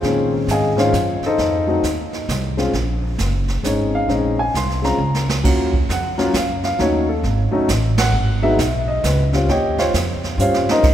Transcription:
0.00 0.46 A#2 medium
0.00 0.71 D#3 soft
0.00 0.72 G#3 soft
0.00 0.30 F4 medium
0.00 0.30 G#4 medium
0.00 0.30 C5 medium
0.00 brush sweep soft
0.00 kick soft
0.00 snare soft
0.04 0.72 C4 soft
0.04 0.72 C#4 medium
0.47 0.91 G#2 medium
0.47 0.78 D#5 medium
0.47 0.78 G#5 medium
0.47 kick soft
0.47 snare soft
0.47 hi-hat pedal soft
0.51 0.78 G#4 medium
0.51 0.78 F5 medium
0.76 0.91 D#3 medium
0.76 0.91 G#3 medium
0.76 0.91 C4 medium
0.76 0.92 C#4 medium
0.76 1.20 F4 medium
0.76 1.20 C5 medium
0.76 1.20 C#5 medium
0.76 1.20 F5 medium
0.76 snare soft
0.93 1.20 F#2 medium
0.93 kick soft
0.93 snare soft
0.93 hi-hat pedal soft
1.21 muted upright bass stroke soft
1.21 snare soft
1.26 1.66 D#4 medium
1.26 1.66 A4 medium
1.26 1.66 C5 medium
1.26 1.66 D#5 medium
1.38 1.82 F2 medium
1.38 brush sweep soft
1.38 kick soft
1.38 snare soft
1.67 1.81 F#3 medium
1.67 1.82 A3 soft
1.67 1.82 C4 medium
1.67 1.82 D#4 medium
1.83 2.27 D#2 medium
1.83 kick soft
1.83 snare soft
1.83 hi-hat pedal soft
2.13 snare soft
2.29 2.72 C2 medium
2.29 kick soft
2.29 snare soft
2.29 hi-hat pedal soft
2.57 2.72 G#3 medium
2.57 2.72 C4 medium
2.57 2.72 C#4 medium
2.57 2.72 F4 medium
2.57 snare soft
2.73 3.17 A#1 medium
2.73 brush sweep soft
2.73 kick soft
2.73 snare soft
3.18 3.62 F#1 medium
3.18 kick soft
3.18 snare soft
3.18 hi-hat pedal soft
3.48 snare soft
3.63 4.07 G#1 medium
3.63 4.06 G#3 soft
3.63 4.07 C4 soft
3.63 4.08 C#4 soft
3.63 4.08 D#4 soft
3.63 3.93 C#5 medium
3.63 kick soft
3.63 snare soft
3.63 hi-hat pedal medium
3.95 4.09 F5 medium
4.08 4.52 A#1 medium
4.08 4.34 G#3 medium
4.08 4.35 C4 soft
4.08 4.35 C#4 soft
4.08 4.35 D#4 medium
4.08 brush sweep soft
4.08 kick soft
4.08 snare soft
4.12 4.38 D#5 medium
4.39 4.54 G#5 medium
4.54 4.98 C2 medium
4.54 4.84 C6 medium
4.54 kick soft
4.54 snare soft
4.54 hi-hat pedal soft
4.70 snare soft
4.82 4.97 G#3 medium
4.82 4.97 C4 soft
4.82 4.98 C#4 soft
4.82 4.98 F4 medium
4.82 5.26 A#5 medium
4.82 snare soft
4.98 5.42 C#2 medium
5.14 snare soft
5.29 snare medium
5.43 5.88 D#2 medium
5.43 5.70 F#3 soft
5.43 5.70 A#3 medium
5.43 5.71 C#4 soft
5.43 5.71 F4 medium
5.43 brush sweep soft
5.43 kick medium
5.43 snare soft
5.43 crash medium
5.74 kick medium
5.89 6.33 F2 medium
5.89 6.32 F#5 medium
5.89 kick soft
5.89 snare soft
5.89 hi-hat pedal soft
6.18 6.32 F#3 medium
6.18 6.32 A#3 medium
6.18 6.33 C#4 medium
6.18 6.33 F4 medium
6.18 snare soft
6.33 6.77 F#2 medium
6.33 6.63 F5 medium
6.33 kick soft
6.33 snare medium
6.33 hi-hat pedal medium
6.63 6.79 F5 medium
6.63 snare soft
6.78 7.22 D#2 medium
6.78 7.05 F#3 medium
6.78 7.05 A3 medium
6.78 7.06 C#4 soft
6.78 7.06 D#4 medium
6.78 7.08 C#5 medium
6.78 brush sweep soft
6.78 kick soft
6.78 snare soft
7.09 7.24 A4 soft
7.23 7.51 G#1 medium
7.23 kick soft
7.23 snare soft
7.51 7.66 F#3 medium
7.51 7.67 A3 medium
7.51 7.67 C#4 medium
7.51 7.67 D#4 medium
7.51 muted upright bass stroke soft
7.68 8.12 A1 medium
7.68 kick soft
7.68 snare medium
7.68 hi-hat pedal medium
7.98 8.40 F#5 loud
7.98 snare medium
7.98 ride medium
8.12 8.57 G#1 medium
8.12 brush sweep soft
8.42 8.57 F#3 medium
8.42 8.57 G#3 medium
8.42 8.58 B3 medium
8.42 8.58 D#4 medium
8.42 8.58 E5 medium
8.58 9.02 B1 medium
8.58 8.88 E5 medium
8.58 kick soft
8.58 snare medium
8.58 hi-hat pedal medium
8.88 9.03 D#5 medium
9.04 9.48 C#2 medium
9.04 9.22 B4 medium
9.04 kick soft
9.04 snare medium
9.04 hi-hat pedal medium
9.33 9.47 G3 medium
9.33 9.47 C4 medium
9.33 9.48 C#4 soft
9.33 9.48 F4 medium
9.33 snare soft
9.49 9.92 D#2 medium
9.49 9.78 G4 medium
9.49 9.78 C#5 medium
9.49 9.78 D#5 medium
9.49 9.78 G5 medium
9.49 brush sweep soft
9.49 kick soft
9.49 snare soft
9.78 9.94 F4 medium
9.78 9.94 C5 medium
9.78 9.94 C#5 medium
9.78 9.94 F5 medium
9.78 snare soft
9.94 10.37 F2 medium
9.94 kick soft
9.94 snare medium
9.94 hi-hat pedal medium
10.24 snare soft
10.38 10.65 G2 medium
10.38 10.84 G3 medium
10.38 10.84 C4 medium
10.38 10.84 C#4 medium
10.38 10.85 F4 medium
10.38 10.69 C#5 medium
10.38 10.69 F5 medium
10.38 hi-hat pedal medium
10.42 10.69 C5 medium
10.54 snare medium
10.67 10.85 A#4 medium
10.67 10.85 D#5 medium
10.67 muted upright bass stroke soft
10.67 snare medium
10.71 10.85 D#4 medium
10.71 10.85 C5 medium
10.83 10.94 G#2 medium
10.83 brush sweep soft
10.83 kick medium
10.83 snare soft
10.83 crash medium

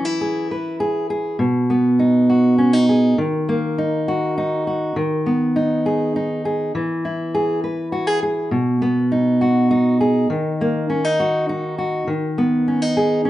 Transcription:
0.00 1.40 E3 medium
0.05 1.39 E4 soft
0.21 0.51 G#4 soft
0.51 0.80 B4 medium
0.80 1.09 G#4 medium
1.10 1.36 G#4 medium
1.39 3.18 B2 medium
1.70 3.15 B3 soft
1.99 2.58 D#4 soft
2.30 2.89 F#4 medium
2.58 2.73 C#4 medium
2.73 3.18 D#4 soft
2.89 3.15 G#4 medium
3.18 4.93 D#3 medium
3.49 4.93 A#3 soft
3.78 4.36 D#4 medium
4.08 4.66 F#4 medium
4.38 4.93 D#4 medium
4.67 4.97 F#4 soft
4.96 6.71 D#3 medium
5.26 8.76 B3 soft
5.56 6.15 D#4 soft
5.86 6.44 G#4 medium
6.16 6.71 D#4 soft
6.45 6.71 G#4 soft
6.75 8.53 E3 medium
7.05 8.49 E4 soft
7.35 7.63 G#4 medium
7.64 7.92 B4 medium
7.92 8.07 F#4 medium
8.07 8.21 G#4 soft
8.23 8.49 G#4 soft
8.51 10.29 B2 medium
8.82 10.27 B3 soft
9.12 9.70 D#4 soft
9.41 10.00 F#4 medium
9.71 10.89 D#4 medium
10.01 10.27 G#4 medium
10.30 12.04 D#3 medium
10.61 12.05 A#3 medium
10.90 11.05 C#4 medium
11.05 11.48 D#4 soft
11.20 11.77 F#4 medium
11.49 12.05 D#4 medium
11.78 12.08 F#4 medium
12.07 13.29 D#3 medium
12.38 13.29 B3 soft
12.68 12.82 C#4 soft
12.82 13.25 D#4 soft
12.97 13.29 G#4 medium
13.25 13.29 C#4 medium

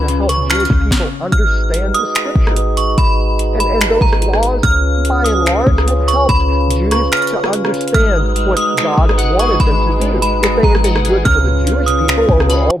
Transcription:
0.00 0.66 C#2 loud
0.00 0.88 C#3 medium
0.00 0.88 C#4 medium
0.00 0.70 F4 medium
0.00 0.88 F4 medium
0.00 0.88 B4 medium
0.00 0.25 B5 loud
0.00 0.50 B5 loud
0.08 0.28 C#3 medium
0.08 closed hi-hat medium
0.29 0.49 C#3 medium
0.29 0.49 C#6 medium
0.29 closed hi-hat medium
0.50 0.69 C#3 loud
0.50 0.89 F6 medium
0.50 finger snap loud
0.50 closed hi-hat soft
0.55 closed hi-hat soft
0.60 closed hi-hat medium
0.65 closed hi-hat medium
0.70 0.90 C#2 loud
0.70 1.32 C#3 medium
0.70 kick loud
0.91 kick loud
0.91 snare medium
1.32 1.92 G#1 loud
1.32 4.60 G#3 medium
1.32 4.60 D#4 medium
1.32 4.60 F#4 medium
1.32 11.21 B4 medium
1.32 1.91 F6 loud
1.32 kick loud
1.32 closed hi-hat medium
1.74 closed hi-hat medium
1.94 2.73 D#6 medium
1.94 closed hi-hat medium
2.15 finger snap loud
2.15 closed hi-hat medium
2.36 2.95 G#1 loud
2.36 kick loud
2.47 cross-stick loud
2.56 closed hi-hat medium
2.77 2.97 C#6 medium
2.77 closed hi-hat medium
2.98 3.97 G#1 loud
2.98 3.56 B5 loud
2.98 kick loud
2.98 closed hi-hat medium
3.39 closed hi-hat medium
3.60 3.99 B5 medium
3.60 closed hi-hat medium
3.81 finger snap loud
3.81 closed hi-hat medium
4.01 4.61 G#1 loud
4.01 4.60 A#5 medium
4.01 kick loud
4.13 cross-stick loud
4.22 closed hi-hat medium
4.33 cross-stick medium
4.43 closed hi-hat medium
4.63 5.63 C#2 loud
4.63 7.91 C#3 medium
4.63 7.91 C#4 medium
4.63 7.91 F4 medium
4.63 5.22 F6 loud
4.63 kick loud
4.63 closed hi-hat medium
5.05 closed hi-hat medium
5.24 6.04 D#6 medium
5.24 closed hi-hat medium
5.46 finger snap loud
5.46 closed hi-hat medium
5.67 6.26 C#2 loud
5.67 kick loud
5.78 cross-stick loud
5.88 closed hi-hat medium
6.08 6.28 C#6 medium
6.08 closed hi-hat medium
6.29 7.08 C#2 loud
6.29 6.87 B5 loud
6.29 kick loud
6.29 closed hi-hat medium
6.71 closed hi-hat medium
6.91 7.11 C#6 medium
6.91 cross-stick loud
6.91 closed hi-hat medium
7.12 7.51 F6 medium
7.12 finger snap loud
7.12 closed hi-hat soft
7.17 closed hi-hat soft
7.22 closed hi-hat medium
7.27 closed hi-hat medium
7.44 cross-stick loud
7.53 closed hi-hat medium
7.65 cross-stick medium
7.74 closed hi-hat soft
7.81 closed hi-hat medium
7.88 closed hi-hat medium
7.94 8.54 G#1 loud
7.94 11.22 G#3 medium
7.94 8.34 G#3 medium
7.94 11.22 D#4 medium
7.94 11.22 F#4 medium
7.94 8.53 F6 loud
7.94 kick loud
7.94 closed hi-hat medium
8.36 8.55 G#3 medium
8.36 closed hi-hat medium
8.56 8.76 G#3 medium
8.56 9.35 D#6 medium
8.56 closed hi-hat medium
8.77 8.96 G#3 medium
8.77 finger snap loud
8.77 closed hi-hat medium
8.97 9.57 G#1 loud
8.97 9.59 G#3 medium
8.97 kick loud
9.09 cross-stick loud
9.18 10.42 F#5 loud
9.18 closed hi-hat medium
9.39 10.63 G#4 medium
9.39 9.59 C#6 medium
9.39 closed hi-hat medium
9.60 10.59 G#1 loud
9.60 10.00 G#3 medium
9.60 10.18 B5 loud
9.60 kick loud
9.60 closed hi-hat medium
10.01 10.21 G#3 medium
10.01 closed hi-hat medium
10.22 10.42 G#3 medium
10.22 10.61 B5 medium
10.22 closed hi-hat medium
10.43 10.62 G#3 medium
10.43 finger snap loud
10.43 closed hi-hat medium
10.63 11.23 G#1 loud
10.63 11.26 G#3 medium
10.63 11.22 A#5 medium
10.63 kick loud
10.75 cross-stick loud
10.84 11.26 F#5 medium
10.84 closed hi-hat medium
10.96 cross-stick loud
11.05 11.25 G#4 medium
11.05 closed hi-hat medium
11.25 12.25 C#2 loud
11.25 12.71 C#3 medium
11.25 11.65 C#3 loud
11.25 12.71 C#4 medium
11.25 12.71 F4 medium
11.25 12.71 B4 medium
11.25 11.84 F6 loud
11.25 kick loud
11.25 closed hi-hat medium
11.66 11.87 C#3 medium
11.66 closed hi-hat medium
11.86 12.07 C#3 medium
11.86 12.66 D#6 medium
11.86 closed hi-hat medium
12.08 12.28 C#3 medium
12.08 finger snap loud
12.08 closed hi-hat medium
12.29 12.71 C#2 loud
12.29 12.71 C#3 medium
12.29 kick loud
12.40 cross-stick loud
12.50 12.71 B5 loud
12.50 closed hi-hat medium

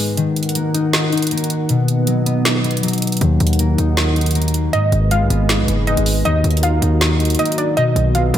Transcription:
0.00 0.23 G#2 medium
0.00 0.16 G#3 medium
0.00 0.23 G#3 loud
0.00 0.61 B3 medium
0.00 0.74 D#4 medium
0.00 0.16 G#4 medium
0.00 0.16 B4 medium
0.00 0.16 D#5 medium
0.17 1.74 D#3 loud
0.17 1.68 D#3 medium
0.17 1.68 D#4 medium
0.17 1.68 A#4 medium
0.17 3.18 F#5 medium
0.17 closed hi-hat medium
0.36 closed hi-hat medium
0.43 closed hi-hat medium
0.49 closed hi-hat medium
0.55 1.31 A#3 medium
0.55 closed hi-hat medium
0.74 1.12 D#4 loud
0.74 closed hi-hat medium
0.93 2.72 D#5 medium
0.93 snare loud
0.93 closed hi-hat medium
1.12 2.45 D#4 medium
1.12 closed hi-hat soft
1.17 closed hi-hat medium
1.22 closed hi-hat medium
1.27 closed hi-hat medium
1.31 1.75 A#3 loud
1.31 closed hi-hat medium
1.38 closed hi-hat medium
1.44 closed hi-hat medium
1.50 closed hi-hat medium
1.69 3.26 B2 medium
1.69 3.20 B3 medium
1.69 3.20 B4 medium
1.69 3.20 D#5 medium
1.69 closed hi-hat medium
1.88 closed hi-hat medium
2.07 2.82 F#3 medium
2.07 closed hi-hat medium
2.26 2.64 B3 medium
2.26 closed hi-hat medium
2.45 3.78 D#4 medium
2.45 snare loud
2.45 closed hi-hat medium
2.64 3.65 B3 medium
2.64 closed hi-hat soft
2.71 closed hi-hat medium
2.77 closed hi-hat medium
2.83 3.26 F#3 medium
2.83 closed hi-hat medium
2.88 closed hi-hat medium
2.93 closed hi-hat medium
2.98 closed hi-hat soft
3.02 closed hi-hat medium
3.02 open hi-hat medium
3.07 closed hi-hat medium
3.12 closed hi-hat medium
3.17 closed hi-hat medium
3.21 3.40 D#2 loud
3.21 4.72 D#3 medium
3.21 4.78 D#3 medium
3.21 4.72 D#4 medium
3.21 4.72 A#4 medium
3.21 4.72 F#5 medium
3.21 closed hi-hat medium
3.40 3.77 D#2 loud
3.40 closed hi-hat medium
3.47 closed hi-hat medium
3.53 closed hi-hat medium
3.59 4.35 A#3 medium
3.59 closed hi-hat medium
3.78 4.69 D#2 loud
3.78 4.16 D#4 medium
3.78 closed hi-hat medium
3.97 5.75 D#5 medium
3.97 snare loud
3.97 closed hi-hat medium
4.16 5.49 D#4 medium
4.16 closed hi-hat soft
4.21 closed hi-hat medium
4.26 closed hi-hat medium
4.31 closed hi-hat medium
4.35 5.36 A#3 medium
4.35 closed hi-hat medium
4.42 closed hi-hat medium
4.48 closed hi-hat medium
4.54 closed hi-hat medium
4.73 6.30 G#2 medium
4.73 6.24 G#3 medium
4.73 6.24 G#4 medium
4.73 6.24 B4 medium
4.73 5.09 D#5 loud
4.73 6.24 D#5 medium
4.73 closed hi-hat medium
4.92 5.23 G#1 loud
4.92 closed hi-hat medium
5.11 5.86 G#3 medium
5.11 5.83 F5 medium
5.11 closed hi-hat medium
5.21 5.30 B1 loud
5.30 5.61 G#1 loud
5.30 5.68 B3 loud
5.30 closed hi-hat medium
5.49 6.81 D#4 medium
5.49 snare loud
5.49 closed hi-hat medium
5.59 5.68 B1 loud
5.68 5.96 F#1 loud
5.68 6.69 B3 medium
5.68 closed hi-hat medium
5.87 6.30 G#3 loud
5.87 6.23 D#5 medium
5.87 closed hi-hat soft
5.97 6.24 G#1 loud
5.97 closed hi-hat medium
6.06 open hi-hat medium
6.25 6.43 D#2 loud
6.25 7.82 D#3 medium
6.25 7.75 D#3 medium
6.25 7.76 D#4 medium
6.25 8.37 F#4 medium
6.25 7.76 A#4 medium
6.25 6.61 D#5 loud
6.25 closed hi-hat medium
6.44 6.81 D#2 loud
6.44 closed hi-hat medium
6.51 closed hi-hat medium
6.57 closed hi-hat medium
6.63 7.39 A#3 medium
6.63 7.35 F5 medium
6.63 closed hi-hat medium
6.82 7.37 D#2 loud
6.82 7.20 D#4 loud
6.82 closed hi-hat medium
7.01 8.37 D#5 medium
7.01 snare loud
7.01 closed hi-hat medium
7.20 8.37 D#4 medium
7.20 closed hi-hat soft
7.25 closed hi-hat medium
7.30 closed hi-hat medium
7.35 closed hi-hat medium
7.39 7.83 A#3 loud
7.39 7.54 D#5 medium
7.39 closed hi-hat medium
7.46 closed hi-hat medium
7.52 closed hi-hat medium
7.58 7.73 D5 medium
7.58 closed hi-hat medium
7.77 8.37 B2 medium
7.77 8.37 B3 medium
7.77 8.37 B4 medium
7.77 8.13 D#5 loud
7.77 8.37 D#5 medium
7.77 closed hi-hat medium
7.96 8.32 B1 loud
7.96 closed hi-hat medium
8.15 8.37 F#3 medium
8.15 8.37 F5 medium
8.15 closed hi-hat medium
8.34 8.37 B2 loud
8.34 8.37 B3 medium
8.34 closed hi-hat medium

